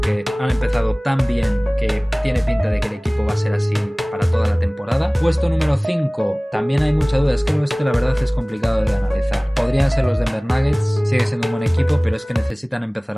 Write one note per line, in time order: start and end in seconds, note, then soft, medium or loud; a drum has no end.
0.00 0.14 G#2 loud
0.00 0.24 G#4 medium
0.00 cajon slap loud
0.00 cajon slap medium
0.26 0.59 A4 medium
0.26 cajon slap loud
0.50 0.94 G#1 loud
0.50 cajon bass medium
0.61 1.16 B4 medium
0.73 cajon slap medium
1.19 1.42 G#1 loud
1.19 1.39 C#5 loud
1.19 cajon bass loud
1.43 2.32 G#1 loud
1.43 1.63 B4 medium
1.43 cajon bass medium
1.66 2.10 C#5 medium
1.89 cajon slap loud
1.89 cajon slap medium
2.12 2.45 D#5 medium
2.12 cajon slap loud
2.12 cajon slap medium
2.36 2.60 G#1 loud
2.36 cajon bass medium
2.47 2.57 E5 medium
2.59 2.72 G#2 loud
2.59 2.80 D#5 medium
2.71 2.82 G#1 loud
2.82 cajon slap loud
2.82 cajon slap medium
3.05 3.28 C#2 loud
3.05 3.26 G#4 loud
3.05 cajon bass loud
3.29 3.85 G#2 loud
3.29 3.49 A4 medium
3.29 cajon bass medium
3.52 3.96 G#4 medium
3.75 cajon slap loud
3.75 cajon slap medium
3.98 4.31 A4 medium
3.98 cajon slap loud
4.22 4.66 E2 loud
4.22 cajon bass medium
4.33 4.88 B4 medium
4.45 cajon slap medium
4.91 5.14 C#2 loud
4.91 5.12 C#5 loud
4.91 cajon bass loud
5.15 5.74 C#2 loud
5.15 5.35 B4 medium
5.15 cajon bass medium
5.37 5.81 C#5 medium
5.61 cajon slap loud
5.61 cajon slap medium
5.73 5.84 G#2 loud
5.84 6.17 D#5 medium
6.20 6.52 C#5 medium
6.54 6.75 G#4 medium
6.78 7.00 G#1 loud
6.78 6.98 G#4 medium
6.78 cajon bass loud
7.01 7.49 G#1 loud
7.01 7.21 A4 medium
7.01 cajon bass medium
7.09 cajon slap soft
7.16 cajon slap soft
7.24 7.68 G#4 medium
7.24 cajon slap soft
7.47 7.58 G#2 loud
7.47 cajon slap loud
7.47 cajon slap medium
7.71 8.04 A4 medium
7.71 cajon slap loud
7.71 cajon slap medium
7.78 cajon slap soft
7.86 cajon slap soft
7.94 8.39 G#1 loud
7.94 cajon bass loud
8.02 8.60 B4 medium
8.02 cajon slap soft
8.09 cajon slap soft
8.17 cajon slap medium
8.29 cajon slap soft
8.40 cajon slap soft
8.48 cajon slap soft
8.56 cajon slap soft
8.63 8.86 G#1 loud
8.63 8.84 C#5 loud
8.63 cajon bass loud
8.87 9.76 G#1 loud
8.87 9.07 B4 medium
8.87 cajon bass medium
8.93 cajon slap soft
8.99 cajon slap soft
9.04 cajon slap soft
9.10 9.54 C#5 medium
9.10 cajon slap soft
9.33 cajon slap loud
9.33 cajon slap medium
9.57 9.90 D#5 medium
9.57 cajon slap loud
9.57 cajon slap medium
9.80 10.05 G#1 loud
9.80 cajon bass loud
9.88 10.02 E5 medium
9.88 cajon slap soft
9.95 cajon slap soft
10.03 10.16 G#2 loud
10.03 10.24 D#5 medium
10.03 cajon slap soft
10.15 10.26 G#1 loud
10.26 cajon slap loud
10.26 cajon slap medium
10.50 10.72 C#2 loud
10.50 10.70 G#4 loud
10.50 cajon bass loud
10.73 11.29 G#2 loud
10.73 10.94 A4 medium
10.73 cajon bass medium
10.81 cajon slap soft
10.88 cajon slap soft
10.96 11.40 G#4 medium
10.96 cajon slap soft
11.19 cajon slap loud
11.19 cajon slap medium
11.42 11.75 A4 medium
11.42 cajon slap loud
11.42 cajon slap medium
11.51 cajon slap soft
11.58 cajon slap soft
11.66 12.11 E2 loud
11.66 cajon bass medium
11.74 12.32 B4 medium
11.74 cajon slap soft
11.81 cajon slap soft
11.89 cajon slap medium
12.01 cajon slap soft
12.12 cajon slap soft
12.20 cajon slap soft
12.28 cajon slap soft
12.36 12.50 C#2 loud
12.36 12.50 C#5 loud
12.36 cajon bass loud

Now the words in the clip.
que han empezado tan bien que tiene pinta de que el equipo va a ser así para toda la temporada. Puesto número 5 también hay mucha duda, es que el oeste la verdad es complicado de analizar. Podrían ser los Denver Nuggets, sigue siendo un buen equipo, pero es que necesitan empezar